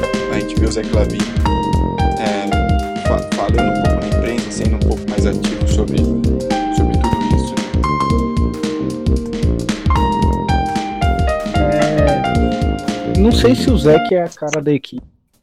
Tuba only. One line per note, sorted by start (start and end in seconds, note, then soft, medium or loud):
0.14 0.21 C2 soft
0.31 0.38 C2 medium
0.57 0.64 C2 medium
0.94 1.13 A#1 medium
1.46 1.59 F1 medium
1.64 1.71 F#1 medium
1.73 1.93 F1 medium
2.00 2.12 F1 medium
2.53 2.72 F1 medium
2.97 3.00 G1 soft
3.06 3.18 G1 medium
3.49 3.56 F1 medium
3.59 3.71 G1 medium
3.76 3.83 F#1 medium
3.85 3.98 F1 loud
4.12 4.24 G1 medium
4.39 4.46 G#1 soft
4.56 4.63 G#1 medium
4.82 4.89 G#1 medium
5.18 5.38 G1 medium
5.71 5.83 F1 medium
5.88 5.95 C#2 medium
5.98 6.17 C2 medium
6.24 6.36 C2 medium
6.78 6.97 A#1 medium
7.21 7.25 C2 soft
7.31 7.43 C2 medium
7.74 7.81 A#1 medium
7.84 7.96 D2 medium
8.00 8.08 C#2 medium
8.10 8.23 C2 loud
8.37 8.49 A#1 medium
8.63 8.70 C2 soft
8.80 8.87 C2 medium
9.07 9.14 C2 medium
9.43 9.62 A#1 medium
9.96 10.08 F1 medium
10.13 10.20 F#1 medium
10.23 10.42 F1 loud
10.49 10.61 F1 loud
11.03 11.22 F1 medium
11.46 11.50 G1 soft
11.56 11.68 G1 medium
11.99 12.06 F1 medium
12.09 12.21 C2 medium
12.26 12.33 B1 medium
12.35 12.47 A#1 medium
12.62 12.74 G#1 medium
12.89 12.95 A#1 soft
13.05 13.12 A#1 medium
13.31 13.39 A#1 loud
13.42 13.54 A#2 loud
13.58 13.65 F2 medium
13.85 13.92 D2 medium